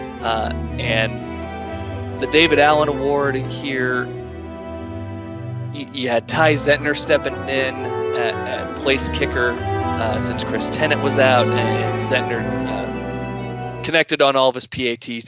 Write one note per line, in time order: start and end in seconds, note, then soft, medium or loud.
0.00 0.18 C2 medium
0.00 0.68 A3 medium
0.00 0.18 C4 medium
0.00 0.18 G4 medium
0.00 0.19 G4 medium
0.00 0.19 C5 medium
0.18 0.69 D#2 medium
0.18 0.67 B3 medium
0.18 0.44 F#4 medium
0.18 0.27 F#4 medium
0.18 0.68 B4 medium
0.18 0.44 F#5 medium
0.44 0.69 E4 medium
0.44 0.54 E5 medium
0.67 1.19 B1 medium
0.67 1.17 B3 medium
0.67 1.05 D#4 medium
0.67 1.07 D#4 medium
0.67 1.19 B4 medium
0.67 1.06 D#5 medium
1.05 1.18 F#4 medium
1.05 1.20 F#4 medium
1.05 1.19 F#5 medium
1.18 1.69 E2 medium
1.18 2.17 G3 medium
1.18 2.17 B3 medium
1.18 1.44 E4 loud
1.18 1.30 E4 medium
1.18 1.69 A4 medium
1.18 1.45 E5 medium
1.41 1.68 G4 medium
1.41 1.69 G4 loud
1.41 1.69 G5 medium
1.67 2.20 G2 medium
1.67 1.93 E4 medium
1.67 1.95 E4 medium
1.67 2.20 G4 medium
1.67 1.94 E5 medium
1.93 2.19 B3 medium
1.93 2.03 B4 medium
2.18 2.69 A1 medium
2.18 2.43 F#3 medium
2.18 2.69 D4 medium
2.18 2.27 F#4 medium
2.18 2.68 B4 loud
2.18 2.69 B4 loud
2.18 2.68 B5 medium
2.44 3.18 F#3 medium
2.44 2.69 A4 medium
2.69 3.19 C2 medium
2.69 2.94 C4 medium
2.69 3.19 A4 medium
2.69 3.20 A4 medium
2.69 3.70 C5 medium
2.69 3.19 A5 medium
2.94 3.19 A3 medium
3.19 3.69 B1 medium
3.19 4.21 E3 medium
3.19 4.19 B3 medium
3.19 3.27 G4 medium
3.19 3.45 G4 medium
3.19 3.44 G5 medium
3.44 3.52 E4 medium
3.44 3.56 E4 medium
3.44 3.70 E5 medium
3.69 4.20 B1 medium
3.69 3.78 D#4 medium
3.69 3.96 D#4 medium
3.69 4.21 B4 medium
3.69 3.95 D#5 medium
3.94 4.02 F#4 medium
3.94 4.22 F#4 medium
3.94 4.21 F#5 medium
4.19 4.72 E2 medium
4.19 6.05 G3 medium
4.19 6.05 B3 medium
4.19 5.99 E4 medium
4.19 6.04 E4 medium
4.19 5.99 G4 medium
4.19 6.00 E5 medium
4.73 5.24 G2 medium
5.25 5.76 B2 medium
5.77 6.28 G2 medium
6.28 6.53 B1 medium
6.28 6.41 B2 medium
6.28 6.40 G3 medium
6.28 6.55 B3 medium
6.28 6.37 B3 medium
6.28 6.38 B3 medium
6.28 7.28 B4 medium
6.28 6.54 B4 medium
6.54 6.81 C2 medium
6.54 6.68 C3 medium
6.54 6.80 A3 medium
6.54 6.66 A3 medium
6.54 6.82 C4 medium
6.54 6.80 C4 medium
6.54 6.81 C4 medium
6.79 7.06 D2 medium
6.79 6.92 D3 medium
6.79 6.91 B3 medium
6.79 6.93 B3 medium
6.79 6.87 D4 medium
6.79 7.05 D4 medium
6.79 6.88 D4 medium
6.79 7.06 D4 medium
6.79 7.07 D4 medium
7.04 7.15 E2 medium
7.04 7.17 E3 medium
7.04 7.30 C4 medium
7.04 7.17 C4 medium
7.04 7.31 E4 medium
7.04 7.14 E4 medium
7.31 7.56 F#2 medium
7.31 7.43 F#3 medium
7.31 7.56 C4 medium
7.31 7.57 C4 medium
7.31 7.39 F#4 medium
7.31 7.43 F#4 medium
7.31 7.57 F#4 loud
7.31 7.57 F#4 medium
7.31 7.81 A4 medium
7.56 7.82 G2 medium
7.56 7.68 G3 medium
7.56 7.82 E4 medium
7.56 7.69 E4 medium
7.56 7.81 G4 medium
7.56 7.82 G4 medium
7.56 7.68 G4 medium
7.81 8.32 A2 medium
7.81 8.34 A3 medium
7.81 8.31 F#4 medium
7.81 8.31 A4 loud
7.81 8.32 A4 medium
7.81 8.32 A4 loud
7.81 8.31 A4 loud
7.81 8.33 A4 medium
7.81 8.31 C5 medium
8.31 8.40 F#2 medium
8.31 8.57 F#3 medium
8.31 8.42 D#4 medium
8.31 8.57 D#4 medium
8.31 8.57 F#4 loud
8.31 8.55 F#4 medium
8.31 8.39 F#4 medium
8.31 8.58 F#4 medium
8.31 8.81 B4 medium
8.56 8.82 E2 medium
8.56 8.84 E3 medium
8.56 8.69 C4 medium
8.56 8.70 C4 medium
8.56 8.81 E4 medium
8.56 8.82 E4 medium
8.56 8.65 E4 medium
8.56 8.82 E4 medium
8.56 8.65 E4 medium
8.81 9.20 D#2 medium
8.81 9.19 D#3 medium
8.81 9.20 B3 medium
8.81 9.19 B3 medium
8.81 9.19 D#4 medium
8.81 9.20 D#4 medium
8.81 9.32 B4 medium
9.18 9.34 F#2 medium
9.18 9.26 F#3 medium
9.18 9.31 D#4 medium
9.18 9.26 D#4 medium
9.18 9.32 F#4 medium
9.18 9.33 F#4 medium
9.18 9.26 F#4 medium
9.18 9.33 F#4 medium
9.31 9.59 E2 medium
9.31 9.59 E3 medium
9.31 9.60 B3 medium
9.31 9.58 B3 medium
9.31 9.58 E4 medium
9.31 9.60 E4 loud
9.31 9.38 E4 medium
9.31 9.58 E4 medium
9.31 9.58 E4 loud
9.31 10.34 G4 medium
9.57 9.83 G2 loud
9.57 9.85 G3 loud
9.57 9.84 E4 medium
9.57 9.70 E4 loud
9.57 9.82 G4 medium
9.57 9.82 G4 loud
9.57 9.83 G4 medium
9.57 9.83 G4 loud
9.57 9.82 G4 loud
9.82 10.09 E2 medium
9.82 10.10 E3 loud
9.82 10.07 B3 loud
9.82 9.95 B3 medium
9.82 10.07 E4 loud
9.82 9.88 E4 medium
9.82 10.11 E4 loud
9.82 10.08 E4 loud
9.82 9.92 E4 medium
10.07 10.34 B1 loud
10.07 10.32 B2 medium
10.07 10.34 G3 medium
10.07 10.33 B3 medium
10.07 10.33 B3 loud
10.07 10.13 B4 medium
10.32 12.32 A1 loud
10.32 11.29 F#3 medium
10.32 10.58 A3 loud
10.32 10.60 A3 loud
10.32 12.31 A3 loud
10.32 10.59 C4 loud
10.32 12.31 A4 medium
10.32 11.30 A4 medium
10.32 10.83 A4 medium
10.32 12.31 C5 medium
10.32 12.31 F#5 medium
10.32 11.11 A5 medium
10.58 10.83 B3 medium
10.58 10.84 B3 medium
10.58 10.83 D4 loud
10.83 11.08 C4 loud
10.83 11.09 E4 loud
10.83 11.33 D5 loud
11.08 11.33 D4 loud
11.08 11.20 D4 medium
11.08 11.34 F#4 loud
11.33 11.83 F#3 medium
11.33 11.57 F#4 loud
11.33 11.59 F#4 loud
11.33 11.58 A4 loud
11.33 11.84 A4 medium
11.33 11.84 C5 medium
11.33 11.83 A5 medium
11.58 11.69 E4 medium
11.58 11.71 E4 loud
11.58 11.84 G4 loud
11.83 12.34 F#3 medium
11.83 11.95 C4 medium
11.83 12.09 C4 medium
11.83 12.09 F#4 loud
11.83 12.38 A4 medium
11.83 12.34 D5 medium
11.83 12.34 A5 medium
12.10 12.21 D4 loud
12.10 12.35 D4 medium
12.10 12.35 F#4 loud
12.34 13.90 B1 medium
12.34 13.34 E3 medium
12.34 12.86 E3 medium
12.34 12.68 A3 loud
12.34 12.85 A3 loud
12.34 12.86 C4 loud
12.34 13.34 G4 medium
12.34 12.87 B4 medium
12.34 13.90 E5 medium
12.34 12.79 E5 medium
12.34 12.85 G5 medium
12.34 12.79 B5 medium
12.86 13.37 E3 medium
12.86 13.85 G3 medium
12.86 13.89 G3 medium
12.86 13.89 B3 medium
12.86 13.38 B4 medium
12.86 13.10 D5 medium
12.86 13.37 G5 medium
13.12 13.38 E5 medium
13.38 13.90 D#3 medium
13.38 13.90 F#4 medium
13.38 13.90 B4 medium
13.38 13.90 F#5 medium
13.38 13.46 F#5 medium
13.64 13.72 G5 medium